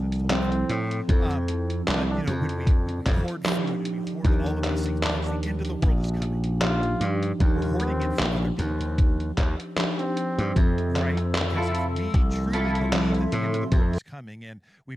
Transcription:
0.00 0.62 C2 medium
0.00 0.25 F3 medium
0.00 0.26 C4 medium
0.00 0.26 E4 medium
0.00 0.26 A4 medium
0.12 closed hi-hat medium
0.29 1.04 F3 medium
0.29 1.05 C4 medium
0.29 0.78 C4 medium
0.29 1.05 E4 medium
0.29 1.05 A4 medium
0.29 clap loud
0.29 closed hi-hat medium
0.52 closed hi-hat soft
0.69 1.00 A2 medium
0.69 closed hi-hat medium
0.91 closed hi-hat medium
1.07 1.81 F2 loud
1.07 3.41 F3 medium
1.07 3.41 C4 medium
1.07 3.42 E4 medium
1.07 3.42 A4 medium
1.07 kick loud
1.07 closed hi-hat medium
1.31 closed hi-hat soft
1.48 closed hi-hat medium
1.70 closed hi-hat medium
1.88 2.18 C2 medium
1.88 2.02 D4 medium
1.88 clap loud
1.88 closed hi-hat medium
2.10 2.21 D4 medium
2.27 2.99 F2 loud
2.27 closed hi-hat medium
2.49 closed hi-hat medium
2.67 kick loud
2.67 closed hi-hat medium
2.89 closed hi-hat soft
3.06 3.22 F2 medium
3.06 kick medium
3.06 clap medium
3.06 closed hi-hat medium
3.28 closed hi-hat medium
3.45 4.20 F3 medium
3.45 4.20 D4 medium
3.45 4.21 D#4 medium
3.45 4.21 G4 medium
3.45 clap loud
3.45 closed hi-hat medium
3.67 closed hi-hat soft
3.85 closed hi-hat medium
4.07 closed hi-hat medium
4.23 5.75 D#2 loud
4.23 6.57 F3 medium
4.23 6.57 D4 medium
4.23 6.58 D#4 medium
4.23 6.58 G4 medium
4.23 kick loud
4.23 closed hi-hat medium
4.46 closed hi-hat soft
4.64 clap medium
4.64 closed hi-hat medium
4.86 closed hi-hat medium
5.03 5.18 D4 medium
5.03 clap loud
5.03 closed hi-hat medium
5.26 5.37 D4 medium
5.43 closed hi-hat medium
5.65 closed hi-hat medium
5.82 6.94 A#1 medium
5.82 kick loud
5.82 closed hi-hat medium
6.04 closed hi-hat soft
6.22 closed hi-hat medium
6.44 closed hi-hat medium
6.61 7.36 F3 medium
6.61 7.36 D4 medium
6.61 7.36 D#4 medium
6.61 7.10 F4 medium
6.61 7.37 G4 medium
6.61 clap loud
6.61 closed hi-hat medium
6.83 closed hi-hat soft
7.01 7.31 G2 medium
7.01 closed hi-hat medium
7.23 closed hi-hat medium
7.39 8.12 D#2 loud
7.39 9.72 F3 medium
7.39 9.73 D4 medium
7.39 9.73 D#4 medium
7.39 9.74 G4 medium
7.39 kick loud
7.39 closed hi-hat medium
7.62 closed hi-hat soft
7.80 8.28 C4 medium
7.80 closed hi-hat medium
8.02 closed hi-hat medium
8.19 8.50 A#1 loud
8.19 clap loud
8.19 closed hi-hat medium
8.59 9.30 D#2 loud
8.59 closed hi-hat medium
8.81 closed hi-hat medium
8.98 kick loud
8.98 closed hi-hat medium
9.20 closed hi-hat soft
9.38 9.54 D#2 medium
9.38 kick medium
9.38 clap medium
9.38 closed hi-hat medium
9.60 closed hi-hat medium
9.77 10.52 F3 medium
9.77 10.52 D4 medium
9.77 10.52 D#4 medium
9.77 10.52 G4 medium
9.77 clap loud
9.77 closed hi-hat medium
9.99 10.56 C4 medium
9.99 closed hi-hat soft
10.17 closed hi-hat medium
10.38 10.52 G2 medium
10.38 closed hi-hat soft
10.55 12.07 F2 loud
10.55 12.88 F3 medium
10.55 12.89 C4 medium
10.55 13.98 A4 medium
10.55 12.90 A4 medium
10.55 12.89 E5 medium
10.55 13.98 C6 medium
10.55 13.69 E6 medium
10.55 kick loud
10.55 closed hi-hat medium
10.78 closed hi-hat soft
10.96 muted clean electric guitar stroke loud
10.96 clap medium
10.96 closed hi-hat medium
11.17 muted clean electric guitar stroke medium
11.17 closed hi-hat soft
11.35 muted clean electric guitar stroke soft
11.35 clap loud
11.35 closed hi-hat medium
11.56 11.85 E4 medium
11.56 11.86 F4 medium
11.56 11.86 A4 medium
11.75 closed hi-hat medium
11.96 closed hi-hat medium
12.14 13.25 C2 medium
12.14 muted clean electric guitar stroke soft
12.14 kick loud
12.14 closed hi-hat medium
12.36 closed hi-hat soft
12.53 13.33 E4 loud
12.53 13.33 F4 medium
12.53 13.33 A4 loud
12.53 closed hi-hat medium
12.75 closed hi-hat soft
12.93 13.68 F3 medium
12.93 13.68 C4 medium
12.93 13.68 A4 medium
12.93 13.68 E5 medium
12.93 clap loud
12.93 closed hi-hat medium
13.14 closed hi-hat soft
13.32 13.63 A2 medium
13.32 closed hi-hat medium
13.54 closed hi-hat medium
13.70 13.98 F2 loud
13.70 13.98 F3 medium
13.70 13.98 C4 medium
13.70 13.98 A4 medium
13.70 13.98 E5 medium
13.70 kick loud
13.70 closed hi-hat medium
13.93 closed hi-hat soft

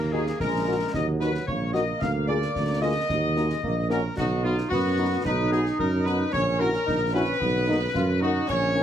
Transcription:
0.00 0.31 D#2 medium
0.00 0.37 A#3 medium
0.00 0.11 A#4 medium
0.12 0.23 D#4 medium
0.12 0.23 F#4 medium
0.12 0.39 G#4 medium
0.12 0.25 G#4 medium
0.12 0.23 A#4 medium
0.27 snare soft
0.40 0.85 A#1 medium
0.40 0.90 G#3 medium
0.40 0.90 A#4 medium
0.40 concert bass drum medium
0.40 snare medium
0.66 0.76 D#4 medium
0.66 0.76 F#4 medium
0.66 0.76 A#4 medium
0.93 1.39 D#2 medium
0.93 1.44 F#3 medium
0.93 1.05 D#5 medium
0.93 1.06 D#5 medium
0.93 concert bass drum medium
0.93 snare medium
1.20 1.30 D#4 medium
1.20 1.30 F#4 medium
1.20 1.30 A#4 medium
1.20 1.45 B4 medium
1.20 1.33 B4 medium
1.20 snare soft
1.35 snare soft
1.47 1.93 A#1 medium
1.47 2.00 A#3 medium
1.47 1.72 C#5 medium
1.47 1.73 C#5 medium
1.47 concert bass drum medium
1.73 1.84 D#4 medium
1.73 1.84 F#4 medium
1.73 1.84 A#4 medium
1.73 1.99 D#5 medium
1.73 2.00 D#5 medium
1.73 snare medium
2.00 2.46 D2 medium
2.00 3.05 A#3 medium
2.00 2.13 F5 medium
2.00 2.28 F5 loud
2.00 concert bass drum medium
2.00 snare medium
2.28 2.38 A#3 medium
2.28 2.38 F4 medium
2.28 2.38 G#4 medium
2.28 2.78 D5 medium
2.42 snare medium
2.55 2.96 D2 medium
2.55 concert bass drum medium
2.55 snare medium
2.82 2.92 A#3 medium
2.82 2.91 F4 medium
2.82 2.92 G#4 medium
2.82 3.86 D#5 loud
2.82 3.86 D#5 medium
3.09 3.54 D#2 medium
3.09 3.37 F#3 medium
3.09 concert bass drum medium
3.09 snare medium
3.36 3.63 G#3 medium
3.36 3.46 A#3 medium
3.36 3.46 D#4 medium
3.36 3.46 F#4 medium
3.36 snare medium
3.50 snare medium
3.63 4.08 A#1 medium
3.63 3.75 A#3 medium
3.63 concert bass drum medium
3.90 4.00 A#3 medium
3.90 4.02 C#4 medium
3.90 4.00 D#4 medium
3.90 4.00 F#4 medium
3.90 4.02 A#4 medium
3.90 4.17 A#4 medium
3.90 snare medium
4.16 4.62 B1 medium
4.16 4.68 D#4 medium
4.16 4.29 F#4 medium
4.16 4.42 F#4 loud
4.16 concert bass drum medium
4.16 snare medium
4.16 crash soft
4.43 4.53 B3 medium
4.43 4.53 D#4 medium
4.43 4.70 F4 loud
4.43 4.56 F4 medium
4.43 4.53 F#4 medium
4.58 snare medium
4.69 5.16 F#2 medium
4.69 5.21 B3 medium
4.69 5.20 F#4 loud
4.69 5.21 F#4 loud
4.69 concert bass drum medium
4.69 snare medium
4.98 5.08 B3 medium
4.98 5.08 D#4 medium
4.98 5.08 F#4 medium
5.24 5.70 B1 medium
5.24 6.29 D#4 loud
5.24 5.50 B4 loud
5.24 5.52 B4 loud
5.24 concert bass drum medium
5.24 snare medium
5.51 5.62 B3 medium
5.51 5.62 D#4 medium
5.51 5.62 F#4 medium
5.51 5.63 G#4 loud
5.51 5.77 G#4 medium
5.51 snare medium
5.66 snare medium
5.78 6.24 F#2 medium
5.78 5.90 A#4 medium
5.78 6.04 A#4 medium
5.78 concert bass drum medium
6.04 6.16 B3 medium
6.04 6.16 D#4 medium
6.04 6.16 F#4 medium
6.04 6.17 B4 loud
6.04 6.33 B4 medium
6.04 snare medium
6.32 6.78 A#1 medium
6.32 6.86 C#4 medium
6.32 6.58 C#5 loud
6.32 6.45 C#5 loud
6.32 concert bass drum medium
6.32 snare medium
6.59 6.70 C#4 medium
6.59 6.70 E4 medium
6.59 6.70 F#4 medium
6.59 7.09 A#4 loud
6.59 7.14 A#4 loud
6.74 snare medium
6.86 7.32 A#1 medium
6.86 6.98 D#4 medium
6.86 concert bass drum medium
6.86 snare medium
7.13 7.38 C#4 medium
7.13 7.24 C#4 medium
7.13 7.24 E4 medium
7.13 7.24 F#4 medium
7.13 8.21 B4 loud
7.13 8.18 B4 loud
7.39 7.86 B1 loud
7.39 7.67 B3 medium
7.39 concert bass drum medium
7.39 snare medium
7.67 7.77 A#3 medium
7.67 7.77 D#4 medium
7.67 7.80 D#4 medium
7.67 7.77 F#4 medium
7.94 8.39 F#2 loud
7.94 8.06 F4 loud
7.94 concert bass drum medium
7.94 snare medium
8.21 8.31 A#3 medium
8.21 8.46 D#4 medium
8.21 8.31 D#4 medium
8.21 8.48 F#4 medium
8.21 8.31 F#4 medium
8.21 8.47 F#4 loud
8.47 8.83 A#1 medium
8.47 8.83 C#4 loud
8.47 8.83 C#5 loud
8.47 concert bass drum medium
8.47 snare medium
8.47 crash medium
8.76 8.83 A#3 medium
8.76 8.83 C#4 medium
8.76 8.83 D#4 medium

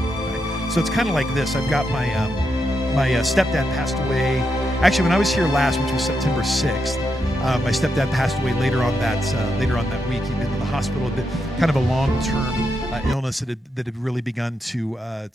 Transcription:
0.00 2.35 A1 medium
0.00 2.40 A1 medium
0.00 2.35 A2 medium
0.00 0.12 A3 medium
0.00 2.21 A3 soft
0.00 2.35 A3 soft
0.00 2.21 C4 medium
0.00 2.35 C4 soft
0.00 2.35 E4 medium
0.00 2.35 C5 medium
0.00 1.39 D6 medium
0.22 0.36 E4 medium
0.46 0.60 A4 medium
0.70 0.84 C4 medium
0.94 1.08 E4 medium
1.18 1.33 A3 medium
1.41 1.56 A4 medium
1.41 1.90 C6 medium
1.66 1.80 E4 medium
1.66 taiko low-mid medium
1.90 2.05 E4 medium
1.90 2.39 A5 medium
1.90 taiko low-mid medium
2.15 2.29 A4 medium
2.15 taiko low medium
2.38 7.23 C2 medium
2.38 7.19 C2 medium
2.38 2.54 C3 medium
2.38 7.19 C3 medium
2.38 7.19 G3 medium
2.38 8.15 C4 medium
2.38 7.19 C4 medium
2.38 7.19 E4 medium
2.38 7.19 C5 medium
2.38 3.84 E5 medium
2.38 taiko medium
2.62 2.77 G3 medium
2.86 3.01 C4 medium
3.10 3.25 E3 medium
3.35 3.50 G3 medium
3.58 3.73 C3 medium
3.84 3.98 C4 medium
3.84 4.82 G5 loud
4.08 4.23 G3 medium
4.32 4.47 G3 medium
4.56 4.71 C4 medium
4.79 4.94 C3 medium
4.79 6.24 A5 loud
4.79 taiko medium
5.04 5.19 G3 medium
5.52 5.67 E3 medium
5.77 5.92 G3 medium
6.00 6.15 C3 medium
6.25 6.40 C4 medium
6.25 6.75 G5 medium
6.49 6.64 G3 medium
6.74 6.88 G3 medium
6.74 7.23 E5 medium
7.21 12.06 G1 medium
7.21 11.83 G1 medium
7.21 11.83 G2 medium
7.21 7.36 G3 medium
7.21 11.82 G3 medium
7.21 11.78 G3 medium
7.21 11.82 D4 medium
7.21 11.86 G4 medium
7.21 11.86 B4 medium
7.21 8.18 D5 medium
7.21 taiko medium
7.21 riser medium
7.46 7.61 D4 medium
7.70 7.85 G4 medium
7.95 8.09 B3 medium
8.19 11.82 B3 medium
8.19 8.33 D4 medium
8.19 8.68 G5 medium
8.43 8.58 G3 medium
8.67 8.82 G4 medium
8.67 9.65 E5 medium
8.92 9.07 D4 medium
9.16 9.31 D4 medium
9.40 9.55 G4 soft
9.65 9.79 G3 medium
9.65 11.83 D5 medium
9.65 taiko medium
9.89 10.04 D4 medium
10.13 10.28 G4 medium
10.37 10.52 B3 medium
10.61 10.76 D4 medium
10.85 11.00 G3 medium
11.10 11.24 G4 medium
11.34 11.49 D4 medium
11.34 taiko mid medium
11.58 11.73 D4 medium
11.58 taiko high medium
11.83 11.97 G4 medium
11.83 taiko low medium
12.06 13.13 D1 medium
12.06 12.15 D2 medium
12.06 12.22 D3 medium
12.06 12.24 F3 medium
12.06 12.23 A3 medium
12.06 13.00 A3 medium
12.06 12.15 A3 medium
12.06 12.15 F4 medium
12.06 12.99 A4 medium
12.06 12.99 A5 medium
12.06 taiko medium
12.06 impact medium
12.31 12.40 D2 medium
12.31 12.46 F3 medium
12.31 12.40 A3 soft
12.31 12.40 F4 medium
12.55 12.63 D2 medium
12.55 12.64 A3 medium
12.55 12.70 A3 medium
12.55 12.64 F4 soft
12.79 12.87 D2 medium
12.79 12.88 A3 medium
12.79 12.94 D4 medium
12.79 12.89 F4 medium
13.03 13.11 D2 medium
13.03 13.13 D3 medium
13.03 13.13 A3 soft
13.03 13.13 B3 medium
13.03 13.13 F4 soft
13.03 13.13 G4 medium
13.03 13.13 B4 medium
13.03 13.13 B5 medium
13.03 taiko medium

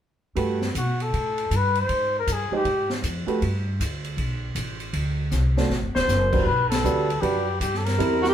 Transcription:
0.35 0.73 G2 medium
0.35 0.58 A3 soft
0.35 0.58 F#4 soft
0.35 0.58 G4 soft
0.35 0.58 B4 medium
0.35 kick soft
0.35 ride soft
0.62 snare soft
0.75 1.12 B2 medium
0.75 1.03 F#4 medium
0.75 kick soft
0.75 hi-hat pedal medium
0.75 ride soft
1.00 1.57 A4 medium
1.00 ride soft
1.13 1.50 A2 medium
1.13 kick soft
1.13 ride soft
1.38 ride soft
1.51 1.88 G2 medium
1.51 kick soft
1.51 hi-hat pedal soft
1.51 ride soft
1.56 1.81 B4 medium
1.75 ride soft
1.80 2.16 C5 medium
1.89 2.26 G#2 medium
1.89 kick soft
1.89 ride soft
2.19 2.34 A#4 medium
2.27 2.50 G2 medium
2.27 kick soft
2.27 hi-hat pedal medium
2.27 ride soft
2.32 2.54 G#4 medium
2.51 2.64 G#3 medium
2.51 2.64 D#4 soft
2.51 2.64 G4 soft
2.51 2.65 C5 medium
2.51 muted upright bass stroke soft
2.56 2.89 G4 medium
2.64 3.02 G#2 medium
2.64 kick soft
2.64 ride soft
2.90 snare soft
3.03 3.26 F2 medium
3.03 kick soft
3.03 hi-hat pedal soft
3.03 ride medium
3.27 3.40 A3 medium
3.27 3.40 F#4 soft
3.27 3.40 G4 soft
3.27 3.40 B4 medium
3.27 muted upright bass stroke soft
3.27 ride soft
3.42 3.79 G2 medium
3.42 kick soft
3.42 ride soft
3.80 4.17 D2 medium
3.80 kick soft
3.80 hi-hat pedal medium
3.80 ride medium
4.04 ride soft
4.17 4.54 B1 medium
4.17 kick soft
4.17 ride soft
4.55 4.92 A1 medium
4.55 kick soft
4.55 hi-hat pedal soft
4.55 ride medium
4.80 ride soft
4.93 5.31 D2 medium
4.93 kick soft
4.93 ride soft
5.32 5.69 C2 medium
5.32 snare soft
5.32 hi-hat pedal medium
5.57 5.69 A3 soft
5.57 5.69 D4 soft
5.57 5.69 F#4 soft
5.57 5.69 C5 medium
5.57 snare medium
5.69 5.84 A1 medium
5.69 snare soft
5.83 5.95 F#1 soft
5.95 6.07 D1 medium
5.95 6.47 C5 medium
5.95 snare medium
6.08 6.45 F#1 medium
6.08 snare soft
6.08 hi-hat pedal medium
6.32 6.45 G3 soft
6.32 6.45 D4 soft
6.32 6.45 F#4 soft
6.32 6.45 B4 medium
6.32 kick medium
6.32 crash medium
6.45 6.83 B1 medium
6.45 6.68 B4 medium
6.45 kick soft
6.69 7.22 A4 medium
6.69 snare medium
6.69 ride medium
6.84 7.21 D2 medium
6.84 7.06 G3 medium
6.84 7.06 D4 medium
6.84 7.06 F#4 medium
6.84 7.07 B4 medium
6.84 hi-hat pedal medium
7.10 ride soft
7.21 7.59 F#2 medium
7.21 7.44 G3 soft
7.21 7.44 D4 soft
7.21 7.44 F#4 soft
7.21 7.60 G4 medium
7.21 7.44 B4 medium
7.21 kick soft
7.21 ride soft
7.60 7.98 G2 medium
7.60 7.79 G4 medium
7.60 kick soft
7.60 hi-hat pedal soft
7.60 ride medium
7.74 7.86 A4 medium
7.74 snare soft
7.85 8.34 A#4 medium
7.85 snare soft
7.85 ride soft
7.98 8.34 E2 medium
7.98 8.34 G3 medium
7.98 8.34 C4 soft
7.98 8.34 E4 medium
7.98 8.34 A#4 medium
7.98 kick soft
7.98 ride medium
8.22 8.28 F#4 medium
8.22 snare soft
8.29 8.34 G4 medium

